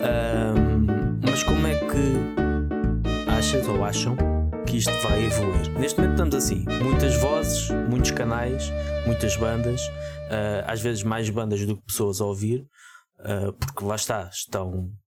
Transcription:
Already playing: D5
0.00 A3 D4 A4
0.11 A1
0.32 A3 D4 F#4
0.55 D2 A3 D4 F#4
0.88 A3 D4 F#4
1.02 A1
1.23 A3 D4 F#4 D#5
1.47 D2 A3 D4 F#4
1.71 D5
1.78 A3 D4 F#4 C5 D5
1.92 A1 A4
2.14 A3 D4 F#4
2.37 D2 A3 D4 F#4
2.71 A3 D4 F#4
2.84 A1
3.05 A3 D4 F#4 D#5
3.27 D2 A3 D4 A4 D#5
3.53 D5
3.61 A3 D4 F#4
3.65 C5
3.75 A1 A4
3.95 A3 D4 A4
4.18 D#2 A#3 D#4 G4
4.52 A#3 D#4 A4
4.64 A#1
4.86 A#3 D#4 A#4 D#5
5.08 D#2 A#3 D#4 G4
5.30 D5
5.42 A#3 D#4 F#4 C5
5.53 D#2 A4
5.75 A#3 D#4 A4
5.98 D2 A3 D4 F#4
6.32 A3 D4 F#4
6.45 A1
6.66 A3 D4 F#4 D#5
6.83 C5
6.92 D2 A3 D4 F#4 D5
7.29 A3 D4 F#4
7.43 A1
7.69 A3 D4 F#4
7.97 D2 A3 D4 D5
8.01 F#4

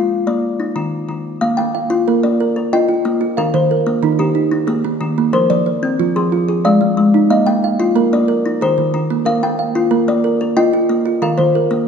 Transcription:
Already playing: F4 F5
0.27 A#3 D5
0.60 D#4
0.76 D#3
1.09 D#3
1.41 A#3 F5
1.57 A#3 G5
1.75 F5
1.90 F4
2.08 A#3 A#4
2.23 A#3 D5
2.40 A#4
2.56 A#4
2.73 F4 D#5 G5
2.89 F4
3.05 A#3
3.21 F4
3.37 D#3 A#4 F5
3.54 D#3 C5
3.71 A#4
3.86 A#3
4.03 D#3 D#4
4.19 D#3 G4
4.35 D#4
4.51 D#4
4.67 A#3 G#4
4.84 A#3
5.01 D#3
5.18 A#3
5.33 F3 A#4 C5
5.50 F3 D5
5.66 C5
5.83 C4
5.99 F3 F4
6.16 F3 G#4
6.32 F4
6.48 G#4
6.65 G#3 D5 F5
6.81 G#3
6.97 G#3
7.14 D#4
7.30 A#3 D#5 F5
7.46 A#3 G5
7.64 F5
7.80 F4
7.96 A#3 A#4
8.13 A#3 D5
8.28 A#4
8.46 D#4
8.61 D#3 G#4 C5
8.78 D#3
8.94 D#3
9.10 A#3
9.25 A#3 A#4 F5
9.43 A#3 G5
9.59 F5
9.75 F4
9.91 A#3 A#4
10.08 A#3 D5
10.24 A#4
10.41 A#4
10.57 F4 D#5 G5
10.73 F4
10.89 A#3
11.06 F4
11.22 D#3 A#4 F5
11.38 D#3 C5
11.55 A#4
11.71 A#3

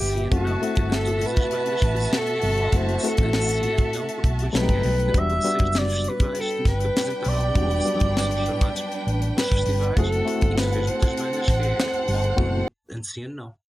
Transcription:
Already playing: F#3 G3 B3 D4 F#4 G4 E5
0.01 G1, open hi-hat
0.18 closed hi-hat
0.31 F#1 A3 C4 E4 F#4 E5 A5, kick, closed hi-hat
0.36 F#4
0.47 closed hi-hat
0.62 A3 C4 E4 F#4, closed hi-hat
0.76 G1, kick, closed hi-hat
0.92 A4, snare
1.07 closed hi-hat
1.21 closed hi-hat
1.26 B4
1.36 kick, closed hi-hat
1.51 closed hi-hat
1.66 closed hi-hat
1.82 A1, kick, closed hi-hat
1.96 closed hi-hat
2.13 snare
2.18 A4
2.27 closed hi-hat
2.42 G1, open hi-hat
2.58 closed hi-hat
2.72 F#1 A3 C4 E4 F#4, kick, closed hi-hat
2.77 C5
2.89 closed hi-hat
3.03 A3 C4 E4 F#4, closed hi-hat
3.08 A4
3.17 A1, kick, closed hi-hat
3.33 snare
3.49 closed hi-hat
3.63 closed hi-hat
3.78 kick, closed hi-hat
3.93 closed hi-hat
4.09 closed hi-hat
4.24 B1, kick, closed hi-hat
4.39 closed hi-hat
4.53 B1 F#3 G3 A3 D#4 A4 B4 G5, snare
4.69 G1, kick, closed hi-hat
4.83 B1, open hi-hat
5.00 closed hi-hat
5.12 E1 G3 B3 D4 F#4, kick, closed hi-hat
5.19 E5
5.30 closed hi-hat
5.44 G3 B3 D4 F#4, closed hi-hat
5.59 F#1, kick, closed hi-hat
5.75 D5, snare
5.90 closed hi-hat
6.04 closed hi-hat
6.09 B4
6.20 kick, closed hi-hat
6.35 D4 B4 G5, closed hi-hat
6.40 A4
6.50 closed hi-hat
6.65 G1 B4, kick, snare, closed hi-hat
6.81 closed hi-hat
6.97 snare
7.10 closed hi-hat
7.24 B1, open hi-hat
7.29 D5
7.41 closed hi-hat
7.55 E1 G3 B3 D4 F#4, kick, closed hi-hat
7.71 closed hi-hat
7.85 F#3 G3 B3 D4, closed hi-hat
8.00 G1, kick, closed hi-hat
8.17 snare
8.31 closed hi-hat
8.46 closed hi-hat
8.61 kick, closed hi-hat
8.76 closed hi-hat
8.92 closed hi-hat
9.07 A1, closed hi-hat
9.22 closed hi-hat
9.38 B4, snare
9.52 G1, kick, closed hi-hat
9.66 G1, open hi-hat
9.82 closed hi-hat
9.96 F#1 A3 C4 E4 F#4 A4 F#5, kick, closed hi-hat
10.12 closed hi-hat
10.25 A3 C4 E4 F#4, closed hi-hat
10.41 G1, kick, closed hi-hat
10.58 B4, snare
10.73 closed hi-hat
10.87 C5, closed hi-hat
11.02 kick, closed hi-hat
11.18 closed hi-hat
11.33 closed hi-hat
11.48 A1, kick, snare, closed hi-hat
11.63 closed hi-hat
11.80 snare
11.94 closed hi-hat
12.08 G1, open hi-hat
12.24 closed hi-hat
12.36 F#1 A3 C4 E4 F#4, kick

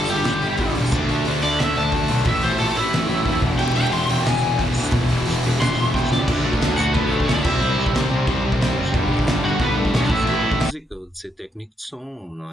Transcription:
0.09 G1 G2 D3 G3 G4, open hi-hat
0.24 G1 G2 D3 G3, snare, open hi-hat
0.42 G1 G2 D3 G3, open hi-hat
0.57 G1 G2 D3 G3, kick, open hi-hat
0.75 E1 G2 D3 G3, open hi-hat
0.92 D2 D3 A3 D4, kick, crash
1.09 D2 D3 A3 D4, open hi-hat
1.25 D2 D3 A3 D4, open hi-hat
1.42 D2 D3 A3 D4 D5, open hi-hat
1.59 D2 D3 A3 D4 E5, snare, open hi-hat
1.75 D2 D3 A3 D4 A5, open hi-hat
1.92 D2 D3 A3 D4, kick, open hi-hat
2.08 B1 D3 A3 D4, open hi-hat
2.25 A1 A2 E3 A3 E5, kick, open hi-hat
2.41 A1 A2 E3 A3 C5, open hi-hat
2.58 A1 A2 E3 A3 A4, open hi-hat
2.76 A1 A2 E3 A3 E4, open hi-hat
2.93 A1 A2 E3 A3, snare, open hi-hat
3.09 A1 A2 E3 A3, open hi-hat
3.26 D#2 A2 E3 A3, kick, open hi-hat
3.42 E1 E2 B2 E3, kick, open hi-hat
3.59 E1 E2 B2 E3 G5, crash
3.76 E1 E2 B2 E3 G5, open hi-hat
3.92 E1 E2 B2 E3 C6, open hi-hat
4.09 E1 E2 B2 E3 G5, open hi-hat
4.26 E1 E2 B2 E3 G#5, snare, open hi-hat
4.43 E1 E2 B2 E3, open hi-hat
4.59 E1 E2 B2 E3, kick, open hi-hat
4.75 D2 E2 B2 E3, open hi-hat
4.91 E1 E2 B2 E3, kick, open hi-hat
5.09 E1 E2 B2 E3, open hi-hat
5.26 E1 E2 B2 E3, open hi-hat
5.43 E1 E2 B2 E3, open hi-hat
5.61 E1 E2 B2 E3 C6, snare, open hi-hat
5.77 E1 E2 B2 E3, open hi-hat
5.94 E1 E2 B2 E3 G5, kick, snare
6.12 C#2 E2 B2 E3 D5, snare
6.28 D2 D3 A3 D4, kick, crash
6.44 D2 D3 A3 D4
6.53 kick
6.61 D2 D3 A3 D4, snare, crash
6.77 D2 D3 A3 D4 F#4 F#5
6.94 D2 D3 A3 B3 D4 B4, kick, crash
7.09 D2 D3 A3 D4 A4
7.20 kick
7.25 C#4 C#5, crash
7.29 C#2 D3 A3 D4, snare
7.34 D4 D5
7.43 C2 C3 G3 C4 E4 E5, kick, crash
7.60 C2 C3 G3 C4, crash
7.78 C2 C3 G3 C4
7.86 kick
7.94 C2 C3 G3 C4, snare, crash
8.10 C2 C3 G3 C4
8.27 C2 C3 G3 C4, kick, crash
8.45 C2 C3 G3 C4
8.52 kick
8.60 C2 C3 G3 C4, snare, crash
8.77 F#1 C3 G3 C4
8.94 G1 G2 D3 G3, kick, crash
9.11 G1 G2 D3 G3
9.19 kick
9.27 G1 G2 D3 G3, snare, crash
9.44 G1 G2 D3 G3 F#4 F#5
9.59 G1 G2 D3 G3 B3 B4, kick, crash
9.77 G1 G2 D3 G3 A3 A4
9.85 kick
9.93 B1 G2 D3 G3 C#4 C#5, snare, crash
10.02 D4 D5
10.10 A1 A2 E3 A3 E4 E5, kick
10.27 A1 A2 E3 A3, crash
10.43 A1 A2 E3 A3
10.52 kick
10.60 A1 A2 E3 A3, snare, crash

